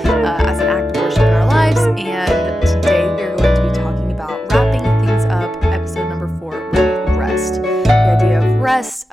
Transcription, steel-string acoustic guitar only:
X:1
M:4/4
L:1/8
Q:"Swing" 1/4=108
K:A
V:1 name="Steel-string acoustic guitar" clef=bass
D,3 D, E, D, D,2 | G,2 G,2 G,3 z | E,4 z4 | [K:D] F,4 A,4 |]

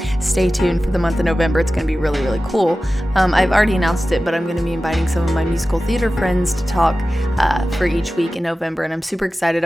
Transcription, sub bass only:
X:1
M:4/4
L:1/16
Q:"Swing 16ths" 1/4=86
K:G#m
V:1 name="Sub bass" clef=bass
G,,,8 B,,,2 G,,,4 z2 | G,,,8 z4 C,,3 G,,, | G,,,8 B,,,2 G,,,4 z2 |]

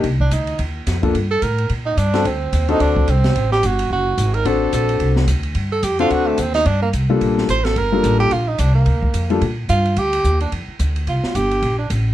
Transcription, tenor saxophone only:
X:1
M:4/4
L:1/8
Q:"Swing" 1/4=218
K:Gm
V:1 name="Tenor saxophone"
z D E2 z4 | z A B2 z E D2 | C3 E D2 C2- | C G ^F2 F3 B |
A2 A3 z3 | z A G F ^F A, C E | D B, z4 c A | B3 G F E D B,- |
B,4 z2 F2 | G3 D z4 | F2 G3 D z2 |]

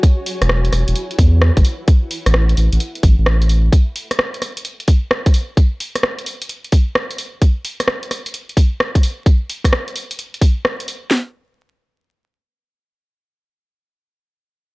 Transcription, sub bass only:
X:1
M:4/4
L:1/16
Q:"Swing 16ths" 1/4=130
K:Alyd
V:1 name="Sub bass" clef=bass
z3 E,,,3 E,,, E,,, z2 E,,3 G,,, z2 | z3 A,,,3 A,,, A,,, z2 A,,, A,,,4- A,,, | z16 | z16 |
z16 | z16 | z16 | z16 |]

